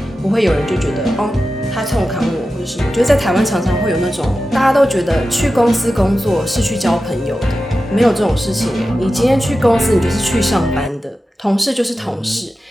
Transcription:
Already playing: F2 C3 D#3 F3 A#3 C4 D#4 F4 G4 D5
0.18 D2, open hi-hat
0.46 C2 C3 D#3 G3 A#3 C4 D#4 G4 A#4, kick, open hi-hat
0.76 C2, kick, open hi-hat
0.93 D5
1.05 C2, snare, open hi-hat
1.34 C2 D#5, kick, open hi-hat
1.63 C2, open hi-hat
1.91 C2, kick, snare, open hi-hat
2.05 D5
2.20 C2 C5, snare, open hi-hat
2.49 C2, open hi-hat
2.77 C2 C3 D#3 A#3 C4 G4 A#4 A5, kick, open hi-hat
3.07 C2, kick, open hi-hat
3.22 D5
3.36 C2, snare, open hi-hat
3.65 C2 D#5, kick, open hi-hat
3.94 C2, open hi-hat
4.23 C2, kick, open hi-hat
4.34 D5
4.48 C5, snare, open hi-hat
4.55 C2
4.80 C2, open hi-hat
5.08 A#1 A#2 D3 F3 A#3 C4 D4 F4 A#4, kick, open hi-hat
5.12 F4
5.38 A#1, kick, open hi-hat
5.51 A4
5.66 A#1 A#4, snare, open hi-hat
5.97 A#1, kick, open hi-hat
6.22 C5
6.26 A#1, open hi-hat
6.56 A#1, kick, open hi-hat
6.84 A#1, snare, open hi-hat
7.12 A#1, open hi-hat
7.41 A#1 A#2 D3 A#3 C4 F4, kick, open hi-hat
7.46 C5
7.70 A#1, kick, open hi-hat
8.00 A#1, snare, open hi-hat
8.29 A#1, kick, open hi-hat
8.59 A#1, snare
8.73 snare
8.88 A#1, high tom
9.02 high tom
9.16 A#1, mid tom
9.30 mid tom
9.44 D2, floor tom
9.60 floor tom
9.73 F1 F2 C3 F3 A3 C4 F4 A4 C5 A5
9.77 A4
10.01 F1 F3 A3 C4 F4
10.06 A#4
10.31 F1 F2 C3 F3 A3 C4 F4 C5
10.45 F3 A3 C4 F4
10.60 F1 D#5, muted clean electric guitar stroke
10.73 F3 A3 C4 F4

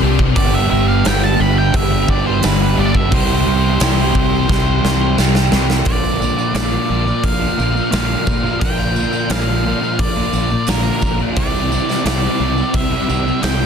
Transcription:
Already playing: C3 G4 D5 C6
0.01 C2 C3 G3 C4 D4
0.19 kick
0.35 G1 G2 D3 G3 B3 D4 G4 D5 E5 B5, kick, open hi-hat
0.54 E5
0.69 G1 D3 G3 B3 D4 G4 E5
0.88 F5
1.03 G1 G2 D3 G3 B3 D4 G5, snare, open hi-hat, tambourine
1.08 G4
1.24 A5
1.37 G1 D3 G3 B5
1.58 G5
1.73 G1 G2 D3 G3 B3 D4 G4 E5, kick, open hi-hat
2.07 G1 D3 G3 D5, kick
2.27 C5
2.41 G1 G2 D3 G3 B3 D4 G4 B4, snare, open hi-hat, tambourine
2.62 B4
2.76 G1 G2 D3 G3 B3 D4 D5
2.95 E5, kick
3.11 C2 C3 E3 G3 C4 E4 G4 C5 C6, kick, open hi-hat
3.44 C2 G3 C4 E4 G4
3.49 G3
3.80 C2 C3 E3 G3 C4 E4 G4, snare, open hi-hat, tambourine
4.14 C2 G3 C4, kick
4.48 C2 C3 E3 G3 C4 E4 G4, kick, snare
4.81 C2 G3 C4, snare
5.16 C2 C3 E3 G3 C4 E4 G4, snare, tambourine
5.35 snare
5.51 C2 C3 G3 C4 E4, snare
5.70 snare
5.85 A#1 A#2 D3 F3 A#3 D4 F4 D5 A#5, kick, open hi-hat, tambourine
6.05 tambourine
6.20 A#2 F3 A#3, tambourine
6.37 A#3 D4 F4, tambourine
6.53 A#1 A#2 D3 F3 A#3 D4 F4 D5, snare, open hi-hat, tambourine
6.72 F3 A#3
6.88 A#1 A#2 D3 F3 A#3 D4 F4
6.92 A#3
7.05 A#3, muted overdriven electric guitar stroke, tambourine
7.09 F3
7.23 A#1 F5, kick, open hi-hat, tambourine
7.40 A#3 D4 F4
7.44 F3
7.56 A#1 A#2 D3 A#3 D4 F4, tambourine
7.60 F3 A#3
7.74 A#3, muted overdriven electric guitar stroke, tambourine
7.79 F3
7.91 A#1 A#2 D3 F3 A#3 D4 F4 F5, snare, open hi-hat, tambourine
7.96 A#3
8.08 A#3 D4 F4
8.27 A#2 F3 A#3, kick, tambourine
8.43 A#3 D4 F4, tambourine
8.48 F3
8.60 A#1 A#2 D3 F3 A#3 D4 F4 G5, kick, open hi-hat, tambourine
8.65 A#3
8.80 tambourine
8.96 A#2 F3 A#3, tambourine
9.12 A#3 D4 F4, tambourine
9.29 A#1 A#2 D3 F3 A#3 D4 F4 F5, snare, open hi-hat, tambourine
9.33 A#3
9.47 F3 A#3
9.63 A#2 D3 F3 A#3 D4 F4
9.81 F3 A#3, muted overdriven electric guitar stroke, tambourine
9.99 A#1 D5, kick, open hi-hat, tambourine
10.16 F3 A#3 D4 F4
10.33 A#1 A#2 D3 F3 A#3 D4 F4, tambourine
10.37 A#3
10.50 A#3, muted overdriven electric guitar stroke, tambourine
10.54 F3
10.67 A#1 A#2 D3 F3 A#3 D4 F4 A#4, snare, open hi-hat, tambourine
10.85 A#3 D4 F4
11.01 A#1 A#2 F3, kick, tambourine
11.06 A#3
11.19 F3 A#3 D4 F4, tambourine
11.35 C2 C3 E3 G3 C4 E4 D5 C6, kick, open hi-hat, tambourine
11.54 tambourine
11.70 C3 G3 C4 E4, tambourine
11.89 G3 C4 E4, snare, tambourine
12.05 C2 C3 E3 G3 C4 E4 D5, snare, open hi-hat, tambourine
12.22 G3 C4
12.39 C2 C3 E3 G3 C4 E4
12.56 G3 C4, muted overdriven electric guitar stroke, tambourine
12.74 C2 C3 G3 C4 E4 E5, kick, open hi-hat, tambourine
12.91 G3 C4 E4
13.07 C2 C3 E3 G3 C4 E4, tambourine
13.25 G3 C4, muted overdriven electric guitar stroke, tambourine
13.42 C2 C3 E3 G3 C4 E4 G5, snare, open hi-hat, tambourine
13.59 G3 C4 E4

